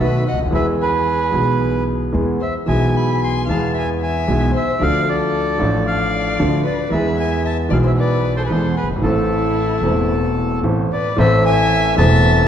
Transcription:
0.00 upright bass B1, grand piano B1 B2 D#3 A3 B3 F#4, violin B4, bandoneon E5
0.28 violin D#5, bandoneon F#5
0.32 upright bass C#2, grand piano C#2
0.39 grand piano D2, upright bass D2
0.45 grand piano D#2, upright bass D#2
0.51 grand piano E2 E3 G#3 B3 G#4, upright bass E2, bandoneon E5
0.55 violin B4
0.82 violin G#4, bandoneon B4
1.31 grand piano B1 B2 E3 G#3 B3 G#4, upright bass B1
2.12 grand piano E2 E3 G#3 B3 G#4, upright bass E2
2.40 violin C5, bandoneon E5
2.66 grand piano B1 B2 E3 G#3 B3 G#4, upright bass B1, violin E5, bandoneon G#5
2.94 violin G#5, bandoneon B5
3.22 violin G#5, bandoneon C6
3.47 upright bass E2, grand piano E2 E3 G#3 B3, violin F5, bandoneon A5
3.52 grand piano G#4
3.74 violin E5, bandoneon G#5
4.00 violin E5, bandoneon G#5
4.27 grand piano B1 B2 E3 G#3 B3 G#4, upright bass B1
4.53 violin C5, bandoneon E5
4.79 grand piano D2 D3 F3 A3 D4, upright bass D2, violin D5, bandoneon F5
4.83 grand piano A4
5.06 violin A4, bandoneon D5
5.58 grand piano A1 A2 F3 A3 D4 A4, upright bass A1
5.85 violin D5, bandoneon F5
6.39 grand piano D2 D3 F3 A3 D4 A4, upright bass D2
6.64 violin B4, bandoneon D5
6.90 upright bass E2, grand piano E2 E3 G#3 B3 G#4, violin B4, bandoneon E5
7.18 violin E5, bandoneon G#5
7.45 violin E5, bandoneon A5
7.69 upright bass B1, grand piano B1 B2 E3 G#3 B3, violin D5, bandoneon F5
7.73 grand piano G#4
7.83 violin C5, bandoneon E5
7.97 violin B4, bandoneon D5
8.36 violin A4, bandoneon C5
8.44 violin G#4, bandoneon B4
8.50 upright bass E2, grand piano E2 E3 G#3 B3 G#4, violin A4, bandoneon C5
8.77 violin G#4, bandoneon B4
8.83 upright bass F#1, grand piano F#1
8.89 upright bass G1, grand piano G1
8.96 grand piano G#1, upright bass G#1
9.02 upright bass A1, grand piano A1 A2 E3 A3 C4, violin E4, bandoneon A4
9.06 grand piano A4
9.81 upright bass E1, grand piano E1 E2 E3 A3 C4 A4
10.63 upright bass A1, grand piano A1 A2 E3 A3 C4 A4
10.92 violin B4, bandoneon D5
11.17 upright bass A1, grand piano A1 A2 E3 A3 C4 A4, violin C5, bandoneon E5
11.45 violin E5, bandoneon G#5
11.96 upright bass E1, grand piano E1 E2 E3 A3 C4 A4, violin E5, bandoneon A5

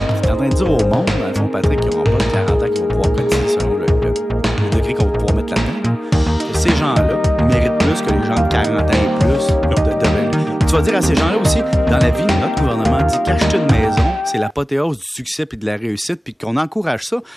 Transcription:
Already playing: analog polysynth C4 D#4 G#4 A#4, soft synth lead D#5
0.09 mid tom
0.23 fm bass G#1, soft synth lead C5, kick, closed hi-hat
0.51 kick, closed hi-hat
0.66 fm bass G#1
0.79 fm bass G#1, closed hi-hat
0.93 mid tom
1.07 fm bass G#1, snare, closed hi-hat
1.36 fm bass G#2, closed hi-hat
1.64 fm bass A#1, analog polysynth A#3 D#4 G#4 A#4, soft synth lead G#4, kick, closed hi-hat
1.78 fm bass A#1
1.92 closed hi-hat
2.06 fm bass A#1, soft synth lead A#4, mid tom
2.20 fm bass A#1, snare, closed hi-hat
2.33 mid tom
2.48 fm bass A#1, soft synth lead G#4, kick, closed hi-hat
2.76 closed hi-hat
2.90 fm bass A#1
3.04 fm bass A#1, kick, closed hi-hat
3.18 mid tom
3.32 fm bass C2, snare, closed hi-hat
3.60 fm bass A#1, closed hi-hat
3.88 fm bass A#1, kick, closed hi-hat
4.02 fm bass A#1
4.16 closed hi-hat
4.30 fm bass A#1
4.44 fm bass A#1, snare, closed hi-hat
4.58 mid tom
4.72 fm bass A#1, kick, closed hi-hat
5.00 kick, closed hi-hat
5.14 fm bass A#1
5.28 fm bass A#1, kick, closed hi-hat
5.56 fm bass A#1, snare, closed hi-hat
5.84 fm bass A#2, closed hi-hat
6.12 fm bass D#2, analog synth pad D#3 G3 A#3 G4, synth arpeggio sound G3, analog polysynth A#3 D#4 G4 A#4, kick, closed hi-hat, crash
6.26 fm bass D#2, synth arpeggio sound A#3
6.40 synth arpeggio sound D#4, closed hi-hat
6.54 fm bass D#2, synth arpeggio sound G4
6.68 fm bass D#2, synth arpeggio sound G3, snare, closed hi-hat
6.82 synth arpeggio sound A#3
6.96 fm bass D#2, synth arpeggio sound D#4, soft synth lead D#5, kick, closed hi-hat
7.10 synth arpeggio sound G4
7.24 synth arpeggio sound G3, kick, closed hi-hat
7.38 fm bass D#2, synth arpeggio sound A#3
7.52 fm bass D#2, synth arpeggio sound D#4, kick, closed hi-hat
7.66 synth arpeggio sound G4
7.80 fm bass F2, synth arpeggio sound G3, soft synth lead G5, snare, closed hi-hat
7.95 synth arpeggio sound A#3
8.09 fm bass C#2, synth arpeggio sound D#4, soft synth lead G5, closed hi-hat
8.23 synth arpeggio sound G4
8.37 fm bass D#2, synth arpeggio sound G3, soft synth lead F5, closed hi-hat
8.51 fm bass D#2, synth arpeggio sound A#3
8.64 synth arpeggio sound D#4, soft synth lead D#5, closed hi-hat
8.79 fm bass D#2, synth arpeggio sound G4
8.93 fm bass D#2, synth arpeggio sound G3, soft synth lead C5, snare, closed hi-hat
9.07 synth arpeggio sound A#3
9.21 fm bass D#2, synth arpeggio sound D#4, soft synth lead C#5, kick, closed hi-hat
9.35 synth arpeggio sound G4
9.49 synth arpeggio sound G3, kick, closed hi-hat
9.63 fm bass D#2, synth arpeggio sound A#3
9.77 fm bass D#2, synth arpeggio sound D#4, soft synth lead D#5, kick, closed hi-hat
9.91 synth arpeggio sound G4
10.05 fm bass D#2, synth arpeggio sound G3, snare, closed hi-hat
10.19 synth arpeggio sound A#3
10.33 fm bass D#3, synth arpeggio sound D#4, closed hi-hat
10.47 synth arpeggio sound G4
10.61 fm bass D#2, synth arpeggio sound G3, analog polysynth A#3 D#4 G4 A#4, analog synth pad C4, kick, closed hi-hat
10.75 fm bass D#2, synth arpeggio sound A#3
10.89 synth arpeggio sound D#4, closed hi-hat
11.03 fm bass D#2, synth arpeggio sound G4
11.17 fm bass D#2, synth arpeggio sound G3, snare, closed hi-hat
11.31 synth arpeggio sound A#3
11.45 fm bass D#2, synth arpeggio sound D#4, soft synth lead D#5, kick, closed hi-hat
11.59 synth arpeggio sound G4
11.73 synth arpeggio sound G3, kick, closed hi-hat
11.87 fm bass D#2, synth arpeggio sound A#3
12.01 fm bass D#2, synth arpeggio sound D#4, kick, closed hi-hat
12.15 synth arpeggio sound G4
12.29 fm bass F2, synth arpeggio sound G3, soft synth lead G5, snare, closed hi-hat
12.43 synth arpeggio sound A#3
12.57 fm bass C#2, synth arpeggio sound D#4, soft synth lead G5, closed hi-hat
12.71 synth arpeggio sound G4
12.85 fm bass D#2, synth arpeggio sound G3, soft synth lead F5, closed hi-hat
12.99 fm bass D#2, synth arpeggio sound A#3
13.13 synth arpeggio sound D#4, closed hi-hat
13.27 fm bass D#2, synth arpeggio sound G4
13.41 fm bass D#2, synth arpeggio sound G3, soft synth lead D#5, snare, closed hi-hat
13.55 synth arpeggio sound A#3
13.69 fm bass D#2, synth arpeggio sound D#4, soft synth lead G5, kick, closed hi-hat, mid tom
13.83 synth arpeggio sound G4
13.97 kick, snare

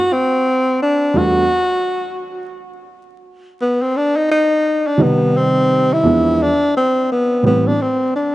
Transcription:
Already playing: tenor saxophone F#4
0.13 tenor saxophone C4
0.82 tenor saxophone D4
1.14 grand piano E2 G3 A3 B3 D4 F#4
1.18 tenor saxophone F#4
3.62 tenor saxophone B3
3.82 tenor saxophone C4
3.97 tenor saxophone D4
4.16 tenor saxophone D#4
4.31 tenor saxophone D#4
4.87 tenor saxophone D4
4.98 grand piano C3 D#3 G3 D#4
5.02 tenor saxophone B3
5.37 tenor saxophone C4
5.93 tenor saxophone E4
6.03 grand piano E2 F3 G#3 B3 D4
6.42 tenor saxophone D4
6.77 tenor saxophone C4
7.12 tenor saxophone B3
7.43 grand piano A2 E3 G3 B3 C4, tenor saxophone B3
7.67 tenor saxophone D4
7.82 tenor saxophone C4
8.16 tenor saxophone D4

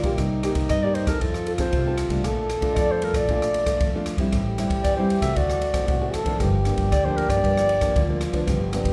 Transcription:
Already playing: nylon-string guitar D3, trombone F4
0.02 upright bass A#1, nylon-string guitar A#3 D#4 G4, kick, ride
0.18 upright bass C2, nylon-string guitar C3, trombone D#4, kick, cross-stick, ride
0.43 nylon-string guitar A#3 D#4 G4, cross-stick, ride
0.54 upright bass C2, kick, ride
0.69 nylon-string guitar G2, upright bass G2, clarinet D#5, kick, cross-stick, ride
0.83 nylon-string guitar A#3 D#4 G4, clarinet D5
0.95 clarinet C5, ride
1.06 upright bass D#2, nylon-string guitar C4 D#4 A4, clarinet A#4, kick, cross-stick, ride
1.21 upright bass F2, nylon-string guitar F3, trombone F4, clarinet A4, kick, ride
1.34 cross-stick
1.46 clarinet A4, ride
1.58 nylon-string guitar C4 D#4 A4, clarinet C5, kick, cross-stick, ride
1.72 upright bass C2, nylon-string guitar C3, kick, ride
1.87 nylon-string guitar C4 D#4 A4
1.98 cross-stick, ride
2.09 upright bass C2, nylon-string guitar A3 D4 F4, kick, ride
2.24 upright bass A#1, nylon-string guitar A#2, trombone A4, kick, cross-stick, ride
2.50 cross-stick, ride
2.61 upright bass A#1, nylon-string guitar A3 D4 F4, kick, ride
2.74 upright bass F2, nylon-string guitar F3, clarinet D5 D#5, kick, cross-stick, ride
2.92 clarinet C5
3.02 nylon-string guitar A3 D4 F4, clarinet A#4, ride
3.13 upright bass A#2, clarinet D5, kick, cross-stick, ride
3.28 upright bass A#1, nylon-string guitar A#2 A3 D4 F4, kick, ride
3.42 cross-stick
3.54 ride
3.66 nylon-string guitar A3 D4 F4, kick, cross-stick, ride
3.80 upright bass F2, nylon-string guitar F3, kick, ride
3.95 nylon-string guitar A3 D4 F4
4.06 cross-stick, ride
4.17 upright bass F2, nylon-string guitar G3 C4 E4, kick, ride
4.32 upright bass A1, nylon-string guitar A2, trombone G4, kick, cross-stick, ride
4.58 nylon-string guitar G3 C4 E4, cross-stick, ride
4.69 upright bass A1, kick, ride
4.84 upright bass E2, nylon-string guitar E3, clarinet D5, kick, cross-stick, ride
4.97 nylon-string guitar G3 C4 E4, clarinet C5
5.10 ride
5.20 upright bass C2, nylon-string guitar A3 C4 F#4, clarinet E5, kick, cross-stick, ride
5.36 upright bass D2, nylon-string guitar D3, trombone F#4, clarinet D5, kick, ride
5.50 cross-stick
5.61 ride
5.73 nylon-string guitar A3 C4 F#4, kick, cross-stick, ride
5.87 upright bass C2, nylon-string guitar A2, trombone F#4, kick, ride
6.01 nylon-string guitar A3 C4 F#4
6.13 upright bass A1, trombone A4, cross-stick, ride
6.25 nylon-string guitar F3 A#3 D4, kick, ride
6.40 upright bass G1, nylon-string guitar G2, trombone G4, kick, cross-stick, ride
6.64 nylon-string guitar F3 A#3 D4, cross-stick, ride
6.76 upright bass G1, kick, ride
6.91 upright bass D2, nylon-string guitar D3, clarinet D5, kick, cross-stick, ride
7.05 nylon-string guitar F3 A#3 D4, clarinet C5
7.17 clarinet A#4, ride
7.28 upright bass G2, nylon-string guitar F3 A#3 D4, clarinet D5, kick, cross-stick, ride
7.43 upright bass G1, nylon-string guitar G2 F3 A#3 D4, kick, ride
7.57 cross-stick
7.69 ride
7.81 nylon-string guitar F3 A#3 D4, kick, cross-stick, ride
7.96 upright bass D2, nylon-string guitar D3, trombone F4, kick, ride
8.09 nylon-string guitar F3 A#3 D4
8.21 cross-stick, ride
8.32 upright bass D2, nylon-string guitar F3 B3 D4, kick, ride
8.47 upright bass G1, nylon-string guitar G2, trombone G4, kick, cross-stick, ride
8.73 nylon-string guitar F3 B3 D4, cross-stick, ride
8.84 upright bass G1, kick, ride

